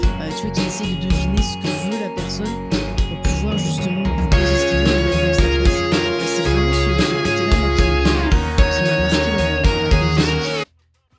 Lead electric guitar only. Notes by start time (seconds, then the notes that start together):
4.33 C#5
5.39 A#4
5.67 G#4
5.92 A#4
6.46 G#4
7.25 G#4
8.59 C#5
9.64 A#4
9.92 G#4
10.18 A#4
10.61 G#4